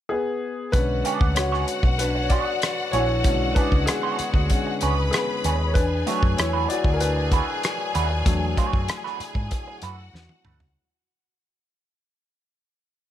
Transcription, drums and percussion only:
0.73 kick, closed hi-hat
1.05 closed hi-hat
1.21 kick
1.36 cross-stick, closed hi-hat
1.54 cross-stick
1.68 closed hi-hat
1.83 kick
1.99 closed hi-hat
2.30 kick, closed hi-hat
2.62 cross-stick, closed hi-hat
2.93 closed hi-hat
3.24 kick, closed hi-hat
3.56 kick, closed hi-hat
3.72 kick
3.87 cross-stick, closed hi-hat
4.19 closed hi-hat
4.34 kick
4.50 kick, closed hi-hat
4.81 closed hi-hat
5.13 cross-stick, closed hi-hat
5.44 closed hi-hat
5.75 kick, closed hi-hat
6.07 closed hi-hat
6.23 kick
6.38 cross-stick, closed hi-hat
6.70 closed hi-hat
6.84 kick
7.00 closed hi-hat
7.32 kick, closed hi-hat
7.63 cross-stick, closed hi-hat
7.95 closed hi-hat
8.26 kick, closed hi-hat
8.57 kick, closed hi-hat
8.73 kick
8.88 cross-stick, closed hi-hat
9.07 cross-stick
9.20 closed hi-hat
9.35 kick
9.51 kick, closed hi-hat
9.82 closed hi-hat
10.15 snare
10.29 high tom
10.45 mid tom
10.60 floor tom

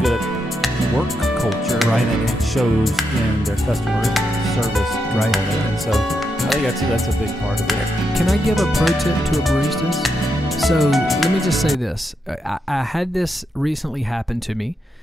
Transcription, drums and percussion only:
0.05 kick, shaker
0.22 shaker
0.35 high conga
0.51 shaker
0.64 finger snap, shaker
0.81 shaker
1.10 high conga, shaker
1.22 kick, shaker
1.39 high conga, shaker
1.52 finger snap
1.69 low conga, shaker
1.81 finger snap, shaker
1.98 shaker
2.11 high conga
2.27 low conga, shaker
2.40 kick, shaker
2.57 shaker
2.86 shaker
2.99 finger snap, shaker
3.16 shaker
3.45 shaker
3.58 kick, shaker
3.74 high conga, shaker
4.03 low conga, shaker
4.16 finger snap, shaker
4.33 shaker
4.46 high conga
4.63 low conga, shaker
4.75 kick, shaker
4.92 shaker
5.05 high conga
5.21 shaker
5.34 finger snap, shaker
5.51 shaker
5.80 high conga, shaker
5.93 kick, shaker
6.10 high conga, shaker
6.22 finger snap
6.39 low conga, shaker
6.52 finger snap, shaker
6.69 shaker
6.82 high conga
6.98 low conga, shaker
7.11 kick, shaker
7.28 shaker
7.40 high conga
7.57 shaker
7.70 finger snap, shaker
7.87 shaker
8.16 shaker
8.28 kick, open hi-hat, shaker
8.45 high conga, shaker
8.58 open hi-hat
8.75 open hi-hat, low conga, shaker
8.87 finger snap, open hi-hat, shaker
9.04 shaker
9.17 high conga
9.33 open hi-hat, low conga, shaker
9.46 kick, open hi-hat, shaker
9.63 shaker
9.76 high conga
9.92 open hi-hat, shaker
10.05 finger snap, open hi-hat, shaker
10.22 shaker
10.51 open hi-hat, high conga, shaker
10.64 kick, open hi-hat, shaker
10.81 high conga, shaker
10.93 finger snap, open hi-hat
11.10 open hi-hat, low conga, shaker
11.23 finger snap, open hi-hat, shaker
11.40 shaker
11.51 high conga
11.69 open hi-hat, low conga, shaker

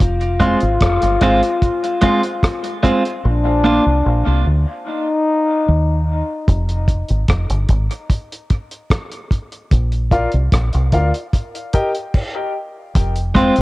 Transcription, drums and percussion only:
0.00 kick, closed hi-hat
0.21 closed hi-hat
0.40 kick, closed hi-hat
0.60 closed hi-hat
0.81 kick, cross-stick, closed hi-hat
1.02 closed hi-hat
1.21 kick, closed hi-hat
1.43 closed hi-hat
1.62 kick, closed hi-hat
1.84 closed hi-hat
2.02 kick, closed hi-hat
2.23 closed hi-hat
2.43 kick, cross-stick, closed hi-hat
2.64 closed hi-hat
2.84 kick, closed hi-hat
3.05 closed hi-hat
6.48 kick, closed hi-hat
6.69 closed hi-hat
6.88 kick, closed hi-hat
7.08 closed hi-hat
7.28 kick, cross-stick, closed hi-hat
7.50 closed hi-hat
7.69 kick, closed hi-hat
7.91 closed hi-hat
8.10 kick, closed hi-hat
8.32 closed hi-hat
8.50 kick, closed hi-hat
8.71 closed hi-hat
8.90 kick, cross-stick, closed hi-hat
9.12 closed hi-hat
9.31 kick, closed hi-hat
9.52 closed hi-hat
9.71 kick, closed hi-hat
9.92 closed hi-hat
10.11 kick, closed hi-hat
10.32 closed hi-hat
10.52 kick, cross-stick, closed hi-hat
10.73 closed hi-hat
10.92 kick, closed hi-hat
11.14 closed hi-hat
11.33 kick, closed hi-hat
11.55 closed hi-hat
11.73 kick, closed hi-hat
11.95 closed hi-hat
12.14 kick, crash
12.95 kick, closed hi-hat
13.16 closed hi-hat
13.35 kick, closed hi-hat
13.56 closed hi-hat

